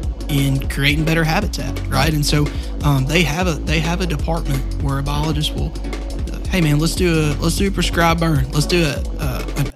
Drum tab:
RD |b-b-b-b-b-b-b-b-|b-b-b-b-b-b-b-b-|b-b-b-b-b-b-b-b-|b-b-b-b-b-b-b-b-|
HH |x-x-xxoxx-x-xxx-|x-x-xxxxx-x-xxx-|x-x-xxoxx-x-xxx-|x-x-xxxxx-x-xxx-|
TB |--xx--x---x---x-|--xx--x---x---x-|--xx--x---x---x-|--xx--x---x---x-|
SD |--o-oo-o---oo---|--o-o--o----o---|--o-oo-o---oo---|--o-o--o----o---|
BD |o------o--o-----|o------o---o-o--|o------o--o-----|o------o---o-o--|

RD |b-b-b-b-b-b-b-b-|b-b-b-b-b-b-b-b-|b-b-b-b-b-b-b-b-|
HH |x-x-xxoxx-x-xxx-|x-x-xxxxx-x-xxx-|x-x-xxoxx-x-xxx-|
TB |--xx--x---x---x-|--xx--x---x---x-|-xxx--x---x---xx|
SD |--o-oo-o---oo---|--o-o--o----o---|--o-oo-o--o-oooo|
BD |o------o--o-----|o------o---o-o--|o------o--o-----|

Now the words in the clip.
in creating better habitat, right? And so um, they have a they have a department where a biologist will, hey man, let's do a let's do a prescribed burn, let's do a, a, a,